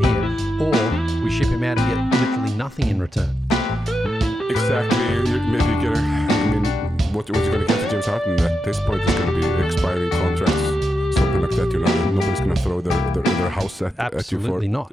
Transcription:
<<
  \new Staff \with { instrumentName = "Electric slide guitar" } { \time 4/4 \key e \minor \tempo 4 = 86 g'16 e'4 e'4~ e'16 c'4 r8 | r4. b'16 a'16 e'16 g'16 b'16 a'16 e'16 g'16 d'8~ | d'4. r4 g'16 a'16 b'16 d''8.~ | d''8. a'8 g'8 a'8 a'8. g'4~ |
g'2 r2 | }
  \new Staff \with { instrumentName = "Clean electric guitar" } { \time 4/4 \key e \minor <a c' g' b'>8 r8 <a c' g' b'>8 r4 <c' g' b'>8 <a c' g' b'>8 r8 | r4 <a c' g' b'>8 r4 <c' g' b'>8 <a c' g' b'>8 r8 | <e g d' fis'>8 r8 <e g d' fis'>8 <g d' fis'>8 r8 <g d' fis'>8 <e g d' fis'>8 r8 | r4 <e g d' fis'>8 <g d' fis'>8 r8 <g d' fis'>8 <e g d' fis'>8 r8 |
<c bes e' g'>8 r8 <c bes e' g'>8 <bes e' g'>8 r8 <bes e' g'>8 <c bes e' g'>8 r8 | }
  \new Staff \with { instrumentName = "Fingered electric bass" } { \clef bass \time 4/4 \key e \minor a,,8 g,,8 r16 e,8 a,,8 r16 a,,8 r4 | a,16 r16 c,8. a,,8 a,8 r16 a,8. fis,,8. | e,,8 d,8 r16 b,,8 e,,8 r16 e,,8 r4 | e,16 r16 g,,8. e,,8 e,8 r16 e,8 d,8 cis,8 |
c,8 bes,,8 r16 g,8 c,8 r16 c,8 r4 | }
  \new DrumStaff \with { instrumentName = "Drums" } \drummode { \time 4/4 <hh bd>8 hh8 <hh sn>8 hh8 <hh bd>8 hh8 <hh sn>8 hh8 | <hh bd>8 hh8 <hh sn>8 hh8 <hh bd>8 hh8 <hh sn>8 hh8 | <hh bd>8 hh8 <hh sn>8 hh8 <hh bd>8 hh8 <hh sn>8 hh8 | <hh bd>8 hh8 <hh bd sn>8 hh8 <hh bd>8 hh8 <hh sn>8 hh8 |
<hh bd>8 hh8 <hh sn>8 hh8 <hh bd>8 hh8 <hh sn>8 hh8 | }
>>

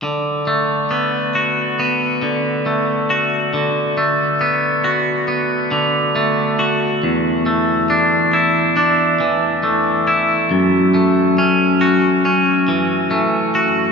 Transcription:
\new Staff \with { instrumentName = "Clean electric guitar" } { \time 4/4 \key d \major \tempo 4 = 69 d8 a8 b8 fis'8 b8 d8 a8 fis'8 | d8 a8 b8 fis'8 b8 d8 a8 fis'8 | e,8 a8 d'8 e'8 d'8 e8 a8 e'8 | fis,8 a8 cis'8 fis'8 cis'8 e8 a8 fis'8 | }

